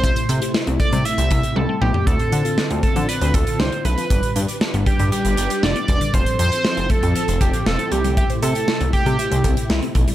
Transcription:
<<
  \new Staff \with { instrumentName = "Analog synth lead" } { \time 4/4 \key c \major \tempo 4 = 118 c''4 r8 d''8 e''4 a'8 g'8 | a'4. a'8 b'8 a'8 c''8 b'8~ | b'4 r8 g'8 g'4 d''8 d''8 | c''8 c''4 a'4 g'8 a'8 g'8 |
g'8 a'4 g'4. r4 | }
  \new Staff \with { instrumentName = "Synth arpeggio sound" } { \time 4/4 \key c \major e''16 c''16 a'16 g'16 e'16 c'16 a16 g16 e''16 c''16 a'16 g'16 e'16 c'16 a16 g16 | d''16 c''16 a'16 f'16 d'16 c'16 a16 f16 d''16 c''16 a'16 f'16 d'16 c'16 a16 f16 | d'''16 b''16 g''16 d''16 d'16 b16 g16 d16 d'''16 b''16 g''16 d''16 d'16 b16 g16 d16 | f'''16 c'''16 a''16 f''16 f'16 c'16 a16 f16 f'''16 c'''16 a''16 f''16 f'16 c'16 a16 g16 |
e''16 c''16 a'16 g'16 e'16 c'16 a16 g16 e''16 c''16 a'16 g'16 e'16 c'16 a16 g16 | }
  \new Staff \with { instrumentName = "String machine" } { \time 4/4 \key c \major <c a e'>1 | <d c' f'>1 | <g d' b'>1 | <f c' a'>2.~ <f c' a'>8 <c a e'>8~ |
<c a e'>1 | }
  \new Staff \with { instrumentName = "Analog synth bass" } { \clef bass \time 4/4 \key c \major c,16 r16 c16 r8 c,16 r16 c16 r16 c,16 c,16 r16 c,16 r16 b,,16 r16 | d,16 r16 d16 r8 d,16 r16 d16 r16 d,16 d,16 r16 c,16 r16 b,,16 r16 | g,,16 r16 g,16 r8 g,,16 r16 g,16 r16 g,,16 g,,16 r16 f,,16 r16 e,,16 r16 | f,,16 r16 f,16 r8 f,,16 r16 f,16 r16 f,,16 f,,16 r16 e,,16 r16 c,8~ |
c,16 r16 c16 r8 c,16 r16 c16 r16 c,16 c,16 r16 c,16 r16 b,,16 r16 | }
  \new DrumStaff \with { instrumentName = "Drums" } \drummode { \time 4/4 <hh bd>16 hh16 hh16 hh16 sn16 hh16 <hh bd>16 hh16 hh16 hh16 <hh bd>16 hh16 tommh8 toml16 tomfh16 | <hh bd>16 hh16 hh16 hh16 sn16 hh16 <hh bd>16 hh16 hh16 hh16 <hh bd>16 hh16 sn16 hh16 hh16 hh16 | <hh bd>16 hh16 hh16 hh16 sn16 hh16 <hh bd>16 hh16 hh16 hh16 hh16 hh16 sn16 hh16 <hh bd>16 hh16 | <hh bd>16 hh16 hh16 hh16 sn16 hh16 <hh bd>16 hh16 hh16 hh16 <hh bd>16 hh16 sn16 hh16 hh16 hh16 |
<hh bd>16 hh16 hh16 hh16 sn16 hh16 <hh bd>16 hh16 hh16 hh16 <hh bd>16 hh16 sn16 hh16 <hh bd>16 hh16 | }
>>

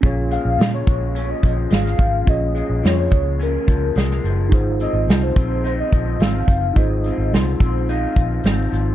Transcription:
<<
  \new Staff \with { instrumentName = "Soft synth lead" } { \time 4/4 \key bes \minor \tempo 4 = 107 r8 f''8. des''8. des''16 ees''8. f''4 | ees''4 des''16 des''8. bes'4. r8 | r8 ees''8. c''8. c''16 ees''8. f''4 | ees''4 c''16 c''8. f''4. r8 | }
  \new Staff \with { instrumentName = "Tine electric piano" } { \time 4/4 \key bes \minor <des' f' aes' des''>1 | <des' f' aes' des''>1 | <ees' f' aes' c''>1 | <ees' f' aes' c''>1 | }
  \new Staff \with { instrumentName = "Clean electric guitar" } { \clef bass \time 4/4 \key bes \minor bes,8 aes8 f8 aes8 des'8 f8 aes8 f8 | bes,8 aes8 f8 aes8 des'8 f8 aes8 f8 | aes,8 c'8 f8 c'8 ees'8 f8 c'8 f8 | aes,8 c'8 f8 c'8 ees'8 f8 c'8 f8 | }
  \new Staff \with { instrumentName = "Fingered electric bass" } { \clef bass \time 4/4 \key bes \minor bes,,8. bes,,16 bes,8 bes,,4 bes,,8 aes,,8 aes,,8 | bes,,8. bes,,16 f,8 des,4 des,8 c,8 ges,,8 | aes,,8. aes,,16 c,8 bes,,4 bes,,8 aes,,8 ges,,8 | aes,,8. aes,,16 c,8 bes,,4 bes,,8 aes,,8 aes,,8 | }
  \new DrumStaff \with { instrumentName = "Drums" } \drummode { \time 4/4 <hh bd>8 hh8 <hh sn>8 <hh bd>8 hh8 <hh bd>8 <hh sn>16 sn16 <hh bd>8 | <hh bd>8 hh8 <hh sn>8 <hh bd>8 hh8 <hh bd>8 <hh sn>16 sn16 hh8 | <hh bd>8 hh8 <hh sn>8 <hh bd>8 hh8 <hh bd>8 <hh sn>8 <hh bd>8 | <hh bd>8 hh8 <hh sn>8 <hh bd>8 hh8 <hh bd>8 <hh sn>8 hh8 | }
>>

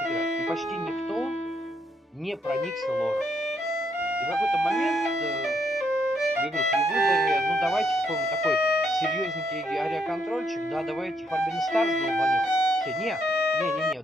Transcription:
\new Staff \with { instrumentName = "Violin" } { \time 3/4 \key e \phrygian \tempo 4 = 78 <e' e''>8 gis'8 e'4 r4 | c''16 b'16 c''8 d''8 e''8 f''8 g''8 | <e' gis''>8 e''8 d''8 c''8 d''16 f''16 e''16 gis''16 | \key e \minor <g' a''>8 g''8 fis''8 e''8 dis''8 fis''16 dis''16 |
e''8 g'8 e'4. g''16 fis''16 | <e' e''>8 g''8 fis''8 e''8 dis''8 cis''16 dis''16 | }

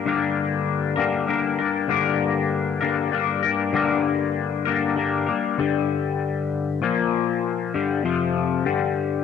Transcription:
\new Staff \with { instrumentName = "Clean electric guitar" } { \clef bass \time 6/8 \key g \minor \tempo 4. = 65 <g, d g bes d' bes'>4. <g, d g bes d' bes'>8 <g bes d' bes'>8 <g bes d' bes'>8 | <g, d g bes d' bes'>4. <g, d g bes d' bes'>8 <g bes d' bes'>8 <g bes d' bes'>8 | <g, d g bes d' bes'>4. <g, d g bes d' bes'>8 <g bes d' bes'>8 <g bes d' bes'>8 | <g, d g>2 <bes, f bes>4~ |
<bes, f bes>8 <g, d g>8 <f, c f>4 <g, d g>4 | }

